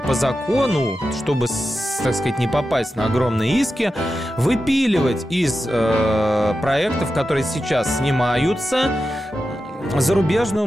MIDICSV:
0, 0, Header, 1, 6, 480
1, 0, Start_track
1, 0, Tempo, 489396
1, 36, Time_signature, 4, 2, 24, 8
1, 10361, End_track
2, 0, Start_track
2, 0, Title_t, "Violin section"
2, 0, Program_c, 0, 48
2, 277, Note_on_c, 0, 81, 79
2, 493, Note_on_c, 0, 86, 91
2, 500, Note_off_c, 0, 81, 0
2, 727, Note_on_c, 0, 84, 88
2, 745, Note_off_c, 0, 86, 0
2, 969, Note_on_c, 0, 83, 79
2, 982, Note_off_c, 0, 84, 0
2, 1083, Note_off_c, 0, 83, 0
2, 1227, Note_on_c, 0, 81, 76
2, 1569, Note_off_c, 0, 81, 0
2, 10361, End_track
3, 0, Start_track
3, 0, Title_t, "Bandoneon"
3, 0, Program_c, 1, 23
3, 0, Note_on_c, 1, 62, 62
3, 0, Note_on_c, 1, 74, 88
3, 710, Note_off_c, 1, 74, 0
3, 719, Note_off_c, 1, 62, 0
3, 1719, Note_on_c, 1, 67, 85
3, 1738, Note_on_c, 1, 79, 102
3, 2647, Note_off_c, 1, 67, 0
3, 2657, Note_off_c, 1, 79, 0
3, 2693, Note_on_c, 1, 66, 66
3, 2697, Note_on_c, 1, 78, 81
3, 2800, Note_off_c, 1, 66, 0
3, 2803, Note_off_c, 1, 78, 0
3, 2923, Note_on_c, 1, 64, 76
3, 2930, Note_on_c, 1, 76, 90
3, 3372, Note_off_c, 1, 64, 0
3, 3413, Note_on_c, 1, 62, 63
3, 3413, Note_on_c, 1, 74, 69
3, 3423, Note_off_c, 1, 76, 0
3, 3857, Note_off_c, 1, 62, 0
3, 3857, Note_off_c, 1, 74, 0
3, 3891, Note_on_c, 1, 76, 77
3, 3897, Note_on_c, 1, 64, 60
3, 4569, Note_off_c, 1, 76, 0
3, 4572, Note_off_c, 1, 64, 0
3, 5559, Note_on_c, 1, 79, 109
3, 5572, Note_on_c, 1, 67, 85
3, 6473, Note_off_c, 1, 79, 0
3, 6479, Note_off_c, 1, 67, 0
3, 6516, Note_on_c, 1, 78, 86
3, 6518, Note_on_c, 1, 66, 68
3, 6623, Note_off_c, 1, 78, 0
3, 6624, Note_off_c, 1, 66, 0
3, 6745, Note_on_c, 1, 64, 77
3, 6750, Note_on_c, 1, 76, 93
3, 7423, Note_off_c, 1, 64, 0
3, 7425, Note_off_c, 1, 76, 0
3, 7469, Note_on_c, 1, 66, 72
3, 7472, Note_on_c, 1, 78, 105
3, 8919, Note_on_c, 1, 74, 85
3, 8930, Note_on_c, 1, 62, 74
3, 8994, Note_off_c, 1, 74, 0
3, 9003, Note_off_c, 1, 62, 0
3, 9092, Note_on_c, 1, 74, 62
3, 9113, Note_off_c, 1, 66, 0
3, 9115, Note_off_c, 1, 78, 0
3, 9148, Note_on_c, 1, 72, 80
3, 9156, Note_off_c, 1, 74, 0
3, 9158, Note_on_c, 1, 60, 55
3, 9600, Note_off_c, 1, 72, 0
3, 9606, Note_off_c, 1, 60, 0
3, 9632, Note_on_c, 1, 70, 80
3, 9641, Note_on_c, 1, 58, 65
3, 9975, Note_off_c, 1, 58, 0
3, 9995, Note_on_c, 1, 69, 70
3, 10006, Note_off_c, 1, 70, 0
3, 10025, Note_on_c, 1, 57, 60
3, 10330, Note_off_c, 1, 69, 0
3, 10347, Note_off_c, 1, 57, 0
3, 10361, End_track
4, 0, Start_track
4, 0, Title_t, "String section"
4, 0, Program_c, 2, 48
4, 34, Note_on_c, 2, 57, 84
4, 35, Note_on_c, 2, 62, 74
4, 38, Note_on_c, 2, 66, 85
4, 237, Note_off_c, 2, 57, 0
4, 238, Note_off_c, 2, 62, 0
4, 239, Note_off_c, 2, 66, 0
4, 518, Note_on_c, 2, 62, 44
4, 521, Note_on_c, 2, 57, 52
4, 523, Note_on_c, 2, 66, 53
4, 719, Note_off_c, 2, 62, 0
4, 721, Note_off_c, 2, 57, 0
4, 721, Note_off_c, 2, 66, 0
4, 990, Note_on_c, 2, 57, 74
4, 995, Note_on_c, 2, 62, 65
4, 995, Note_on_c, 2, 66, 85
4, 1196, Note_off_c, 2, 57, 0
4, 1198, Note_off_c, 2, 62, 0
4, 1198, Note_off_c, 2, 66, 0
4, 1467, Note_on_c, 2, 57, 45
4, 1467, Note_on_c, 2, 62, 43
4, 1470, Note_on_c, 2, 66, 49
4, 1676, Note_off_c, 2, 57, 0
4, 1676, Note_off_c, 2, 62, 0
4, 1678, Note_off_c, 2, 66, 0
4, 1955, Note_on_c, 2, 67, 93
4, 1956, Note_on_c, 2, 62, 73
4, 1957, Note_on_c, 2, 59, 73
4, 2162, Note_off_c, 2, 67, 0
4, 2163, Note_off_c, 2, 59, 0
4, 2163, Note_off_c, 2, 62, 0
4, 2439, Note_on_c, 2, 62, 44
4, 2440, Note_on_c, 2, 59, 43
4, 2447, Note_on_c, 2, 67, 52
4, 2645, Note_off_c, 2, 59, 0
4, 2645, Note_off_c, 2, 62, 0
4, 2649, Note_off_c, 2, 67, 0
4, 2932, Note_on_c, 2, 59, 76
4, 2933, Note_on_c, 2, 62, 78
4, 2936, Note_on_c, 2, 67, 86
4, 3132, Note_off_c, 2, 59, 0
4, 3133, Note_off_c, 2, 62, 0
4, 3134, Note_off_c, 2, 67, 0
4, 3404, Note_on_c, 2, 59, 45
4, 3409, Note_on_c, 2, 62, 42
4, 3409, Note_on_c, 2, 67, 58
4, 3607, Note_off_c, 2, 59, 0
4, 3610, Note_off_c, 2, 62, 0
4, 3610, Note_off_c, 2, 67, 0
4, 3888, Note_on_c, 2, 59, 77
4, 3889, Note_on_c, 2, 64, 75
4, 3893, Note_on_c, 2, 67, 90
4, 4089, Note_off_c, 2, 59, 0
4, 4090, Note_off_c, 2, 64, 0
4, 4092, Note_off_c, 2, 67, 0
4, 4373, Note_on_c, 2, 59, 54
4, 4373, Note_on_c, 2, 64, 46
4, 4374, Note_on_c, 2, 67, 55
4, 4571, Note_off_c, 2, 59, 0
4, 4571, Note_off_c, 2, 64, 0
4, 4572, Note_off_c, 2, 67, 0
4, 4850, Note_on_c, 2, 59, 78
4, 4856, Note_on_c, 2, 64, 75
4, 4858, Note_on_c, 2, 67, 94
4, 5049, Note_off_c, 2, 59, 0
4, 5052, Note_off_c, 2, 64, 0
4, 5053, Note_off_c, 2, 67, 0
4, 5327, Note_on_c, 2, 59, 54
4, 5331, Note_on_c, 2, 64, 45
4, 5331, Note_on_c, 2, 67, 55
4, 5526, Note_off_c, 2, 59, 0
4, 5528, Note_off_c, 2, 64, 0
4, 5528, Note_off_c, 2, 67, 0
4, 5803, Note_on_c, 2, 60, 83
4, 5804, Note_on_c, 2, 64, 82
4, 5808, Note_on_c, 2, 69, 93
4, 6001, Note_off_c, 2, 60, 0
4, 6002, Note_off_c, 2, 64, 0
4, 6004, Note_off_c, 2, 69, 0
4, 6283, Note_on_c, 2, 60, 46
4, 6284, Note_on_c, 2, 69, 61
4, 6285, Note_on_c, 2, 64, 43
4, 6479, Note_off_c, 2, 60, 0
4, 6480, Note_off_c, 2, 69, 0
4, 6481, Note_off_c, 2, 64, 0
4, 6752, Note_on_c, 2, 60, 79
4, 6754, Note_on_c, 2, 64, 73
4, 6756, Note_on_c, 2, 69, 99
4, 6952, Note_off_c, 2, 60, 0
4, 6953, Note_off_c, 2, 64, 0
4, 6954, Note_off_c, 2, 69, 0
4, 7230, Note_on_c, 2, 60, 48
4, 7231, Note_on_c, 2, 64, 49
4, 7237, Note_on_c, 2, 69, 52
4, 7429, Note_off_c, 2, 60, 0
4, 7429, Note_off_c, 2, 64, 0
4, 7432, Note_off_c, 2, 69, 0
4, 7700, Note_on_c, 2, 66, 66
4, 7701, Note_on_c, 2, 62, 82
4, 7703, Note_on_c, 2, 69, 96
4, 7904, Note_off_c, 2, 62, 0
4, 7904, Note_off_c, 2, 66, 0
4, 7905, Note_off_c, 2, 69, 0
4, 8187, Note_on_c, 2, 62, 50
4, 8189, Note_on_c, 2, 66, 47
4, 8189, Note_on_c, 2, 69, 49
4, 8388, Note_off_c, 2, 62, 0
4, 8389, Note_off_c, 2, 66, 0
4, 8389, Note_off_c, 2, 69, 0
4, 8667, Note_on_c, 2, 62, 81
4, 8668, Note_on_c, 2, 66, 73
4, 8675, Note_on_c, 2, 69, 90
4, 8870, Note_off_c, 2, 62, 0
4, 8870, Note_off_c, 2, 66, 0
4, 8874, Note_off_c, 2, 69, 0
4, 9148, Note_on_c, 2, 62, 49
4, 9149, Note_on_c, 2, 66, 40
4, 9150, Note_on_c, 2, 69, 56
4, 9353, Note_off_c, 2, 62, 0
4, 9354, Note_off_c, 2, 66, 0
4, 9354, Note_off_c, 2, 69, 0
4, 9640, Note_on_c, 2, 55, 96
4, 9644, Note_on_c, 2, 67, 94
4, 9645, Note_on_c, 2, 62, 76
4, 10323, Note_off_c, 2, 55, 0
4, 10325, Note_off_c, 2, 62, 0
4, 10325, Note_off_c, 2, 67, 0
4, 10361, End_track
5, 0, Start_track
5, 0, Title_t, "Grand piano"
5, 0, Program_c, 3, 0
5, 35, Note_on_c, 3, 54, 71
5, 36, Note_on_c, 3, 50, 84
5, 38, Note_on_c, 3, 38, 92
5, 39, Note_on_c, 3, 66, 87
5, 42, Note_on_c, 3, 57, 75
5, 238, Note_off_c, 3, 54, 0
5, 239, Note_off_c, 3, 38, 0
5, 239, Note_off_c, 3, 50, 0
5, 240, Note_off_c, 3, 66, 0
5, 241, Note_off_c, 3, 57, 0
5, 511, Note_on_c, 3, 50, 48
5, 514, Note_on_c, 3, 45, 53
5, 514, Note_on_c, 3, 54, 39
5, 515, Note_on_c, 3, 33, 53
5, 515, Note_on_c, 3, 57, 41
5, 521, Note_on_c, 3, 66, 50
5, 716, Note_off_c, 3, 50, 0
5, 717, Note_off_c, 3, 33, 0
5, 717, Note_off_c, 3, 45, 0
5, 717, Note_off_c, 3, 54, 0
5, 717, Note_off_c, 3, 57, 0
5, 721, Note_off_c, 3, 66, 0
5, 992, Note_on_c, 3, 50, 76
5, 994, Note_on_c, 3, 54, 60
5, 994, Note_on_c, 3, 57, 60
5, 995, Note_on_c, 3, 38, 78
5, 995, Note_on_c, 3, 66, 72
5, 1198, Note_off_c, 3, 38, 0
5, 1198, Note_off_c, 3, 54, 0
5, 1198, Note_off_c, 3, 57, 0
5, 1198, Note_off_c, 3, 66, 0
5, 1199, Note_off_c, 3, 50, 0
5, 1463, Note_on_c, 3, 57, 42
5, 1464, Note_on_c, 3, 50, 48
5, 1465, Note_on_c, 3, 33, 56
5, 1466, Note_on_c, 3, 45, 60
5, 1466, Note_on_c, 3, 54, 43
5, 1470, Note_on_c, 3, 66, 52
5, 1674, Note_off_c, 3, 57, 0
5, 1675, Note_off_c, 3, 33, 0
5, 1675, Note_off_c, 3, 50, 0
5, 1676, Note_off_c, 3, 45, 0
5, 1676, Note_off_c, 3, 54, 0
5, 1678, Note_off_c, 3, 66, 0
5, 1946, Note_on_c, 3, 50, 78
5, 1947, Note_on_c, 3, 43, 90
5, 1947, Note_on_c, 3, 55, 68
5, 1948, Note_on_c, 3, 31, 93
5, 1949, Note_on_c, 3, 59, 72
5, 1951, Note_on_c, 3, 67, 83
5, 2158, Note_off_c, 3, 43, 0
5, 2158, Note_off_c, 3, 50, 0
5, 2158, Note_off_c, 3, 55, 0
5, 2159, Note_off_c, 3, 31, 0
5, 2159, Note_off_c, 3, 59, 0
5, 2160, Note_off_c, 3, 67, 0
5, 2423, Note_on_c, 3, 50, 50
5, 2427, Note_on_c, 3, 55, 43
5, 2429, Note_on_c, 3, 67, 46
5, 2430, Note_on_c, 3, 38, 55
5, 2432, Note_on_c, 3, 59, 44
5, 2639, Note_off_c, 3, 55, 0
5, 2640, Note_off_c, 3, 38, 0
5, 2640, Note_off_c, 3, 67, 0
5, 2641, Note_off_c, 3, 59, 0
5, 2642, Note_off_c, 3, 50, 0
5, 2912, Note_on_c, 3, 50, 66
5, 2914, Note_on_c, 3, 43, 79
5, 2915, Note_on_c, 3, 31, 86
5, 2917, Note_on_c, 3, 59, 60
5, 2918, Note_on_c, 3, 55, 55
5, 2918, Note_on_c, 3, 67, 70
5, 3122, Note_off_c, 3, 50, 0
5, 3123, Note_off_c, 3, 43, 0
5, 3124, Note_off_c, 3, 31, 0
5, 3125, Note_off_c, 3, 55, 0
5, 3125, Note_off_c, 3, 59, 0
5, 3125, Note_off_c, 3, 67, 0
5, 3404, Note_on_c, 3, 38, 56
5, 3405, Note_on_c, 3, 55, 46
5, 3405, Note_on_c, 3, 67, 52
5, 3406, Note_on_c, 3, 50, 54
5, 3408, Note_on_c, 3, 59, 44
5, 3607, Note_off_c, 3, 38, 0
5, 3608, Note_off_c, 3, 55, 0
5, 3608, Note_off_c, 3, 67, 0
5, 3609, Note_off_c, 3, 50, 0
5, 3609, Note_off_c, 3, 59, 0
5, 3877, Note_on_c, 3, 52, 87
5, 3882, Note_on_c, 3, 40, 97
5, 3884, Note_on_c, 3, 55, 73
5, 3884, Note_on_c, 3, 59, 64
5, 3885, Note_on_c, 3, 67, 78
5, 4086, Note_off_c, 3, 40, 0
5, 4086, Note_off_c, 3, 52, 0
5, 4087, Note_off_c, 3, 55, 0
5, 4087, Note_off_c, 3, 59, 0
5, 4088, Note_off_c, 3, 67, 0
5, 4361, Note_on_c, 3, 35, 57
5, 4364, Note_on_c, 3, 55, 45
5, 4364, Note_on_c, 3, 59, 43
5, 4365, Note_on_c, 3, 52, 46
5, 4369, Note_on_c, 3, 47, 57
5, 4370, Note_on_c, 3, 67, 55
5, 4565, Note_off_c, 3, 35, 0
5, 4567, Note_off_c, 3, 52, 0
5, 4567, Note_off_c, 3, 55, 0
5, 4567, Note_off_c, 3, 59, 0
5, 4569, Note_off_c, 3, 47, 0
5, 4570, Note_off_c, 3, 67, 0
5, 4846, Note_on_c, 3, 52, 84
5, 4847, Note_on_c, 3, 55, 66
5, 4850, Note_on_c, 3, 59, 57
5, 4852, Note_on_c, 3, 40, 82
5, 4857, Note_on_c, 3, 67, 72
5, 5047, Note_off_c, 3, 55, 0
5, 5048, Note_off_c, 3, 52, 0
5, 5049, Note_off_c, 3, 59, 0
5, 5050, Note_off_c, 3, 40, 0
5, 5052, Note_off_c, 3, 67, 0
5, 5324, Note_on_c, 3, 35, 58
5, 5324, Note_on_c, 3, 55, 46
5, 5326, Note_on_c, 3, 47, 61
5, 5326, Note_on_c, 3, 52, 48
5, 5326, Note_on_c, 3, 59, 45
5, 5330, Note_on_c, 3, 67, 59
5, 5524, Note_off_c, 3, 55, 0
5, 5525, Note_off_c, 3, 35, 0
5, 5525, Note_off_c, 3, 47, 0
5, 5525, Note_off_c, 3, 52, 0
5, 5525, Note_off_c, 3, 59, 0
5, 5527, Note_off_c, 3, 67, 0
5, 5618, Note_on_c, 3, 37, 60
5, 5672, Note_on_c, 3, 38, 72
5, 5679, Note_off_c, 3, 37, 0
5, 5723, Note_on_c, 3, 39, 72
5, 5736, Note_off_c, 3, 38, 0
5, 5778, Note_on_c, 3, 52, 86
5, 5779, Note_on_c, 3, 69, 87
5, 5780, Note_on_c, 3, 40, 98
5, 5780, Note_on_c, 3, 57, 76
5, 5781, Note_on_c, 3, 60, 77
5, 5792, Note_off_c, 3, 39, 0
5, 5989, Note_off_c, 3, 69, 0
5, 5990, Note_off_c, 3, 40, 0
5, 5990, Note_off_c, 3, 52, 0
5, 5990, Note_off_c, 3, 57, 0
5, 5990, Note_off_c, 3, 60, 0
5, 6268, Note_on_c, 3, 60, 46
5, 6269, Note_on_c, 3, 57, 42
5, 6270, Note_on_c, 3, 52, 61
5, 6272, Note_on_c, 3, 69, 51
5, 6273, Note_on_c, 3, 40, 63
5, 6472, Note_off_c, 3, 57, 0
5, 6472, Note_off_c, 3, 60, 0
5, 6474, Note_off_c, 3, 40, 0
5, 6474, Note_off_c, 3, 52, 0
5, 6474, Note_off_c, 3, 69, 0
5, 6752, Note_on_c, 3, 40, 77
5, 6752, Note_on_c, 3, 52, 85
5, 6753, Note_on_c, 3, 57, 66
5, 6759, Note_on_c, 3, 69, 76
5, 6760, Note_on_c, 3, 60, 65
5, 6952, Note_off_c, 3, 40, 0
5, 6953, Note_off_c, 3, 52, 0
5, 6953, Note_off_c, 3, 57, 0
5, 6955, Note_off_c, 3, 69, 0
5, 6956, Note_off_c, 3, 60, 0
5, 7220, Note_on_c, 3, 52, 62
5, 7220, Note_on_c, 3, 60, 43
5, 7223, Note_on_c, 3, 40, 61
5, 7223, Note_on_c, 3, 57, 46
5, 7223, Note_on_c, 3, 69, 57
5, 7424, Note_off_c, 3, 60, 0
5, 7425, Note_off_c, 3, 40, 0
5, 7425, Note_off_c, 3, 52, 0
5, 7425, Note_off_c, 3, 57, 0
5, 7425, Note_off_c, 3, 69, 0
5, 7702, Note_on_c, 3, 54, 73
5, 7703, Note_on_c, 3, 50, 93
5, 7704, Note_on_c, 3, 62, 78
5, 7705, Note_on_c, 3, 38, 86
5, 7706, Note_on_c, 3, 57, 73
5, 7706, Note_on_c, 3, 69, 90
5, 7905, Note_off_c, 3, 50, 0
5, 7905, Note_off_c, 3, 54, 0
5, 7905, Note_off_c, 3, 62, 0
5, 7906, Note_off_c, 3, 38, 0
5, 7907, Note_off_c, 3, 57, 0
5, 7907, Note_off_c, 3, 69, 0
5, 8179, Note_on_c, 3, 54, 47
5, 8181, Note_on_c, 3, 45, 53
5, 8181, Note_on_c, 3, 57, 42
5, 8182, Note_on_c, 3, 33, 53
5, 8184, Note_on_c, 3, 62, 42
5, 8189, Note_on_c, 3, 69, 55
5, 8383, Note_off_c, 3, 54, 0
5, 8385, Note_off_c, 3, 33, 0
5, 8385, Note_off_c, 3, 45, 0
5, 8385, Note_off_c, 3, 57, 0
5, 8386, Note_off_c, 3, 62, 0
5, 8389, Note_off_c, 3, 69, 0
5, 8654, Note_on_c, 3, 54, 66
5, 8656, Note_on_c, 3, 50, 81
5, 8658, Note_on_c, 3, 38, 81
5, 8658, Note_on_c, 3, 57, 62
5, 8658, Note_on_c, 3, 62, 63
5, 8661, Note_on_c, 3, 69, 76
5, 8863, Note_off_c, 3, 54, 0
5, 8864, Note_off_c, 3, 50, 0
5, 8865, Note_off_c, 3, 38, 0
5, 8865, Note_off_c, 3, 57, 0
5, 8865, Note_off_c, 3, 62, 0
5, 8866, Note_off_c, 3, 69, 0
5, 9141, Note_on_c, 3, 54, 49
5, 9142, Note_on_c, 3, 57, 46
5, 9142, Note_on_c, 3, 69, 57
5, 9144, Note_on_c, 3, 45, 60
5, 9149, Note_on_c, 3, 33, 57
5, 9149, Note_on_c, 3, 62, 44
5, 9350, Note_off_c, 3, 54, 0
5, 9350, Note_off_c, 3, 57, 0
5, 9350, Note_off_c, 3, 69, 0
5, 9351, Note_off_c, 3, 45, 0
5, 9354, Note_off_c, 3, 33, 0
5, 9354, Note_off_c, 3, 62, 0
5, 9610, Note_on_c, 3, 50, 72
5, 9623, Note_on_c, 3, 55, 65
5, 9630, Note_on_c, 3, 43, 87
5, 9631, Note_on_c, 3, 31, 83
5, 9637, Note_on_c, 3, 46, 78
5, 9646, Note_on_c, 3, 67, 82
5, 10308, Note_off_c, 3, 50, 0
5, 10314, Note_off_c, 3, 55, 0
5, 10318, Note_off_c, 3, 43, 0
5, 10319, Note_off_c, 3, 31, 0
5, 10322, Note_off_c, 3, 46, 0
5, 10326, Note_off_c, 3, 67, 0
5, 10361, End_track
6, 0, Start_track
6, 0, Title_t, "Double bass"
6, 0, Program_c, 4, 43
6, 32, Note_on_c, 4, 38, 90
6, 236, Note_off_c, 4, 38, 0
6, 514, Note_on_c, 4, 33, 64
6, 717, Note_off_c, 4, 33, 0
6, 995, Note_on_c, 4, 38, 89
6, 1198, Note_off_c, 4, 38, 0
6, 1480, Note_on_c, 4, 33, 60
6, 1683, Note_off_c, 4, 33, 0
6, 1961, Note_on_c, 4, 31, 83
6, 2165, Note_off_c, 4, 31, 0
6, 2444, Note_on_c, 4, 38, 58
6, 2647, Note_off_c, 4, 38, 0
6, 2930, Note_on_c, 4, 31, 87
6, 3131, Note_off_c, 4, 31, 0
6, 3413, Note_on_c, 4, 38, 67
6, 3612, Note_off_c, 4, 38, 0
6, 3893, Note_on_c, 4, 40, 95
6, 4092, Note_off_c, 4, 40, 0
6, 4375, Note_on_c, 4, 35, 68
6, 4572, Note_off_c, 4, 35, 0
6, 4855, Note_on_c, 4, 40, 89
6, 5052, Note_off_c, 4, 40, 0
6, 5327, Note_on_c, 4, 35, 59
6, 5526, Note_off_c, 4, 35, 0
6, 5576, Note_on_c, 4, 38, 58
6, 5797, Note_off_c, 4, 38, 0
6, 5802, Note_on_c, 4, 40, 97
6, 6001, Note_off_c, 4, 40, 0
6, 6275, Note_on_c, 4, 40, 67
6, 6476, Note_off_c, 4, 40, 0
6, 6753, Note_on_c, 4, 40, 84
6, 6953, Note_off_c, 4, 40, 0
6, 7226, Note_on_c, 4, 40, 70
6, 7427, Note_off_c, 4, 40, 0
6, 7702, Note_on_c, 4, 38, 95
6, 7904, Note_off_c, 4, 38, 0
6, 8177, Note_on_c, 4, 33, 70
6, 8383, Note_off_c, 4, 33, 0
6, 8663, Note_on_c, 4, 38, 83
6, 8868, Note_off_c, 4, 38, 0
6, 9149, Note_on_c, 4, 33, 66
6, 9354, Note_off_c, 4, 33, 0
6, 9634, Note_on_c, 4, 31, 102
6, 10320, Note_off_c, 4, 31, 0
6, 10361, End_track
0, 0, End_of_file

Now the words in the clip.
по закону, чтобы, так сказать, не попасть на огромные иски, выпиливать из э, проектов, которые сейчас снимаются, зарубежную